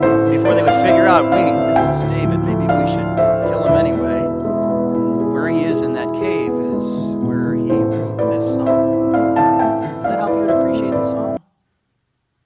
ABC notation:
X:1
M:4/4
L:1/16
Q:1/4=63
K:Am
V:1 name="Felt piano"
[Ac]2 [Bd] [df] [ce]2 [df]2 [eg]4 [df]2 [ce] [Bd] | [Be]12- [Be]2 z2 | [Ac]2 [Bd]2 [ce]2 [df] [fa] [eg]2 [df] [Bd] [ce]2 [Bd]2 |]
V:2 name="Felt piano"
[A,,,A,,] E, A, C E C A, E, D,, A,, F, A, D F A F | [E,,,E,,] B,, E, ^G, B, E ^G E G E G B, G, E, B,, E, | [A,,,A,,] E, A, C E C A, E, A, E, A, E C A, E, A, |]